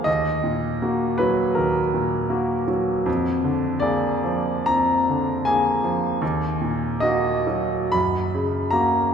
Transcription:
0.04 1.54 D#2 soft
0.04 1.19 D#5 medium
0.44 1.05 A#2 soft
0.82 1.17 A#3 soft
0.82 1.17 F#4 soft
1.18 1.80 F#3 soft
1.18 1.57 B4 medium
1.55 3.03 D#2 soft
1.55 2.67 A#4 soft
1.94 2.53 A#2 soft
2.30 2.64 A#3 soft
2.30 2.65 F#4 soft
2.67 3.06 F#3 soft
3.06 4.64 F2 medium
3.44 4.06 D3 soft
3.80 4.20 A#3 soft
3.80 4.20 G#4 soft
3.80 4.67 D5 medium
4.24 4.93 F3 soft
4.66 6.17 F2 soft
4.66 5.45 A#5 medium
5.09 5.68 D3 soft
5.45 5.80 A#3 soft
5.45 5.80 G#4 soft
5.45 6.21 G#5 medium
5.84 6.22 F3 soft
6.22 7.90 D#2 medium
6.61 7.28 A#2 soft
7.00 7.43 A#3 soft
7.00 7.44 F#4 soft
7.00 7.94 D#5 medium
7.47 7.94 F#3 soft
7.92 9.14 F#2 soft
7.92 8.73 B5 medium
8.34 8.97 C#3 soft
8.71 9.09 A#3 soft
8.71 9.09 F#4 soft
8.71 9.14 A#5 medium

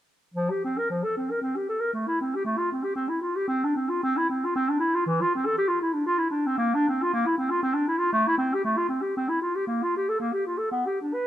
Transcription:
0.34 0.52 F3 medium
0.50 0.63 G4 soft
0.64 0.79 C4 soft
0.78 0.89 A#4 soft
0.90 1.06 F3 soft
1.04 1.16 A4 soft
1.17 1.32 C4 soft
1.31 1.41 A#4 soft
1.42 1.57 C4 soft
1.56 1.68 G4 soft
1.69 1.81 A4 soft
1.80 1.93 A#4 soft
1.93 2.09 A3 soft
2.07 2.20 E4 medium
2.21 2.37 C4 soft
2.35 2.44 G4 soft
2.45 2.59 A3 medium
2.58 2.71 F4 soft
2.72 2.85 C4 soft
2.83 2.95 G4 soft
2.96 3.10 C4 soft
3.09 3.21 E4 soft
3.21 3.37 F4 soft
3.36 3.47 G4 soft
3.48 3.66 C4 medium
3.64 3.75 D4 soft
3.76 3.91 C4 soft
3.89 4.03 F4 soft
4.03 4.19 C4 medium
4.17 4.29 E4 soft
4.30 4.46 C4 soft
4.45 4.55 F4 soft
4.56 4.71 C4 medium
4.69 4.79 D4 soft
4.80 4.96 E4 soft
4.95 5.06 F4 medium
5.06 5.23 E3 medium
5.21 5.33 F4 medium
5.35 5.47 C4 soft
5.46 5.57 A4 medium
5.58 5.70 G4 medium
5.68 5.81 F4 medium
5.81 5.95 E4 soft
5.94 6.06 D4 soft
6.06 6.20 F4 medium
6.18 6.30 E4 soft
6.31 6.48 D4 soft
6.47 6.57 C4 medium
6.58 6.76 A#3 medium
6.74 6.87 D4 medium
6.89 7.04 C4 soft
7.02 7.13 F4 medium
7.13 7.28 A#3 medium
7.26 7.37 E4 medium
7.38 7.52 C4 soft
7.50 7.62 F4 medium
7.63 7.75 C4 medium
7.74 7.87 D4 soft
7.88 8.00 E4 soft
7.98 8.12 F4 medium
8.13 8.29 A3 medium
8.28 8.37 E4 medium
8.38 8.55 C4 medium
8.54 8.64 G4 medium
8.65 8.79 A3 medium
8.77 8.88 F4 medium
8.89 9.03 C4 soft
9.02 9.15 G4 soft
9.17 9.30 C4 medium
9.29 9.41 E4 soft
9.42 9.57 F4 soft
9.55 9.66 G4 soft
9.67 9.85 A#3 medium
9.83 9.96 F4 medium
9.97 10.11 G4 soft
10.09 10.19 A4 soft
10.20 10.34 A#3 medium
10.33 10.46 G4 soft
10.46 10.59 F4 soft
10.58 10.71 A4 soft
10.71 10.88 B3 medium
10.86 11.00 G4 soft
11.01 11.15 D4 soft
11.14 11.26 B4 soft

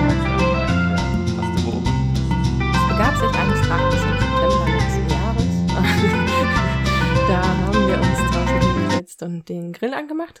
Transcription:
0.00 0.65 C2 loud
0.00 0.66 E3 medium
0.00 0.10 G3 medium
0.00 0.67 C4 medium
0.00 0.39 E4 medium
0.09 3.61 G3 medium
0.09 0.25 E4 medium
0.09 shekere medium
0.25 0.39 G4 medium
0.38 0.70 E4 medium
0.38 0.54 C5 medium
0.38 low conga medium
0.38 low agogo medium
0.38 shekere medium
0.54 0.68 E5 medium
0.68 0.97 F2 loud
0.68 1.84 F2 medium
0.68 1.57 F5 medium
0.68 shekere medium
0.97 1.13 C2 medium
0.97 1.83 F3 medium
0.97 low agogo medium
0.97 shekere medium
1.14 1.83 F2 medium
1.14 high conga medium
1.27 1.57 A2 medium
1.27 shekere medium
1.42 low agogo medium
1.57 1.87 B2 medium
1.57 high conga medium
1.57 low conga medium
1.57 shekere medium
1.72 high conga medium
1.85 3.00 C2 loud
1.85 2.17 C3 medium
1.85 low agogo medium
1.85 shekere medium
2.15 3.01 E3 medium
2.15 high conga medium
2.15 shekere medium
2.31 low conga medium
2.31 low agogo medium
2.44 2.74 B2 medium
2.44 shekere medium
2.60 2.74 G4 medium
2.73 3.04 A2 medium
2.73 2.89 C5 loud
2.73 low conga medium
2.73 low agogo medium
2.73 shekere medium
2.90 3.04 E5 loud
3.03 3.31 G1 loud
3.03 4.18 G2 medium
3.03 3.19 D5 medium
3.03 shekere medium
3.19 3.33 C5 medium
3.33 3.47 D2 medium
3.33 4.22 D3 medium
3.33 3.48 B4 loud
3.33 low agogo medium
3.33 shekere medium
3.47 4.17 G1 medium
3.47 3.62 A4 medium
3.47 high conga medium
3.62 4.19 B3 medium
3.62 3.79 B4 loud
3.62 shekere medium
3.79 3.92 C5 medium
3.79 low agogo medium
3.91 5.11 G4 medium
3.91 4.02 B4 loud
3.91 high conga medium
3.91 low conga medium
3.91 shekere medium
4.02 4.12 A4 medium
4.08 high conga medium
4.12 4.21 B4 medium
4.20 5.35 C2 loud
4.20 4.51 C3 medium
4.20 4.63 C5 loud
4.20 low agogo medium
4.20 shekere medium
4.50 5.37 E3 medium
4.50 high conga medium
4.50 shekere medium
4.66 4.81 A4 medium
4.66 low conga medium
4.66 low agogo medium
4.79 5.98 G3 medium
4.79 4.98 G4 medium
4.79 shekere loud
5.09 5.40 E4 medium
5.09 low conga medium
5.09 low agogo medium
5.09 shekere medium
5.39 5.67 F2 loud
5.39 6.54 F2 medium
5.39 shekere loud
5.68 5.83 C2 medium
5.68 6.54 F3 medium
5.68 low agogo medium
5.68 shekere medium
5.83 6.52 F2 medium
5.83 5.97 G#4 medium
5.83 high conga medium
5.97 6.57 G3 medium
5.97 6.13 A4 medium
5.97 shekere loud
6.13 6.27 B4 medium
6.13 high conga medium
6.13 low agogo medium
6.27 6.54 G4 medium
6.27 6.42 C5 loud
6.27 high conga medium
6.27 low conga medium
6.27 shekere medium
6.43 6.57 D5 loud
6.43 high conga medium
6.56 7.40 C2 loud
6.56 6.86 C3 medium
6.56 6.85 E3 medium
6.56 7.15 G3 medium
6.56 6.85 E5 loud
6.56 low agogo medium
6.56 shekere medium
6.60 7.72 C4 medium
6.60 7.44 E4 medium
6.85 7.71 E3 medium
6.85 7.01 D5 loud
6.85 high conga medium
6.85 shekere medium
7.01 7.15 B4 medium
7.01 low conga medium
7.01 low agogo medium
7.15 8.34 G3 medium
7.15 7.33 C5 loud
7.15 shekere medium
7.43 7.58 D2 medium
7.43 9.00 E4 medium
7.43 low conga medium
7.43 low agogo medium
7.43 shekere medium
7.59 7.72 C2 medium
7.73 8.16 C2 loud
7.73 8.04 C3 medium
7.73 7.83 C5 medium
7.73 shekere medium
7.89 7.98 E4 medium
7.89 high conga medium
8.02 9.00 E3 medium
8.02 8.13 C4 medium
8.02 low agogo medium
8.02 shekere loud
8.18 8.73 B1 medium
8.18 8.27 C5 medium
8.18 high conga medium
8.32 8.92 B3 medium
8.32 8.42 E4 medium
8.32 shekere medium
8.46 8.56 C4 medium
8.46 low agogo medium
8.61 9.00 C4 medium
8.61 8.71 C5 loud
8.61 low conga medium
8.61 shekere loud
8.76 9.00 G2 loud
8.76 8.86 E4 medium
8.90 9.00 B3 medium
8.90 9.00 C4 medium
8.90 low agogo medium
8.90 shekere medium

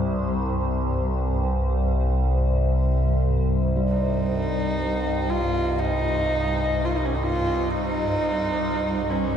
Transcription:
0.00 9.37 C2 medium
0.00 2.24 G2 medium
0.00 9.37 G2 medium
0.00 9.37 G3 medium
0.00 9.37 C5 medium
3.76 9.37 G3 medium
3.89 5.32 D#4 loud
5.30 5.81 F4 loud
5.79 6.87 D#4 loud
6.85 6.98 F4 medium
6.96 7.07 D#4 medium
7.05 7.17 C#4 medium
7.15 7.24 D#4 medium
7.23 7.72 F4 loud
7.71 9.12 D#4 loud
9.10 9.37 C#4 medium

